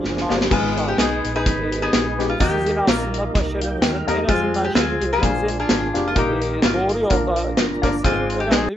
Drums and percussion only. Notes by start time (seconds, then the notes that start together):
0.05 snare
0.17 snare
0.30 snare
0.41 snare
0.51 kick, crash
0.78 closed hi-hat
0.98 snare, closed hi-hat
1.25 closed hi-hat
1.46 kick, snare, closed hi-hat
1.72 closed hi-hat
1.93 snare, closed hi-hat
2.20 snare, closed hi-hat
2.40 kick, closed hi-hat
2.66 closed hi-hat
2.87 snare, closed hi-hat
3.14 closed hi-hat
3.35 kick, snare, closed hi-hat
3.61 closed hi-hat
3.82 snare, closed hi-hat
4.08 snare, closed hi-hat
4.29 kick, closed hi-hat
4.54 closed hi-hat
4.75 snare, closed hi-hat
5.02 closed hi-hat
5.22 kick, snare, closed hi-hat
5.48 closed hi-hat
5.69 snare, closed hi-hat
5.95 snare, closed hi-hat
6.16 kick, closed hi-hat
6.42 closed hi-hat
6.62 snare, closed hi-hat
6.89 closed hi-hat
7.10 kick, closed hi-hat
7.36 closed hi-hat
7.57 snare, closed hi-hat
7.83 kick, snare, closed hi-hat
8.04 kick, closed hi-hat
8.30 closed hi-hat
8.52 snare, closed hi-hat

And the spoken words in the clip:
bir mali müşavir e, sizin aslında başarınızın en azından şirketinizin e, doğru yolda gitmesinin önemli